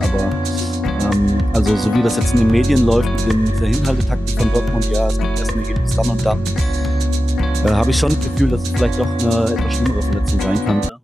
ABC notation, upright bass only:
X:1
M:4/4
L:1/16
Q:"Swing 16ths" 1/4=110
K:F#m
V:1 name="Upright bass" clef=bass
^E,,6 C,,6 z4 | F,,,8 F,,,8- | F,,,8- F,,,2 B,,,4 F,,,2 | C,,6 C,,6 ^E,,4- |
^E,,6 C,,6 z3 E,, |]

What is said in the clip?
Aber ähm, also so wie das jetzt in den Medien läuft mit dem mit dieser Hinhaltetaktik von Dortmund, ja, es gibt erst ein Ergebnis dann und dann, äh, habe ich schon das Gefühl, dass es vielleicht doch eine etwas schlimmere Verletzung sein könnte.